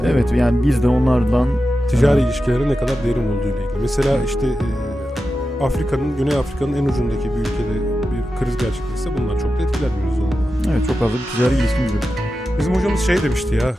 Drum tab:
CC |----------------|----------------|----------------|----------------|
HH |----------------|----------------|----------------|----------------|
CP |----------------|----x-------x---|----x-------x---|----x-------x---|
SD |----------------|----o-------o---|----o-------o---|----o-------o---|
BD |----------------|----------------|o---o---o---o---|o---o---o---o---|

CC |----------------|x---------------|
HH |----------------|-x-x-x-x-x-x-x-x|
CP |----x-----------|----x-------x---|
SD |----o-------o---|----o-------o---|
BD |o---o---o---o---|o---o---o---o---|